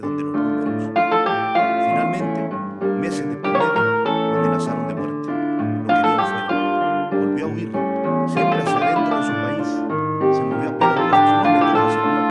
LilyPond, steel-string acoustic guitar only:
\new Staff \with { instrumentName = "Steel-string acoustic guitar" } { \time 2/4 \key d \minor \tempo 4 = 98 d8 <a d' f'>8 a,8 <a d' f'>8 | a,8 <a cis' e''>8 e,8 <a cis' e'>8 | g,8 <g bes d'>8 d8 <g bes d'>8 | a,8 <e a cis'>8 e,8 <e a cis'>8 |
d8 <d' e' f'>8 a,8 <d' e' f'>8 | g,8 <g bes d'>8 d8 <g bes d'>8 | a,8 <g a cis'>8 e,8 <g a cis'>8 | d8 <a d' f'>8 a,8 <a d' f'>8 |
ees8 <c' ees' g'>8 bes,8 <c' ees' g'>8 | d8 <a d' f'>8 a,8 <a d' f'>8 | }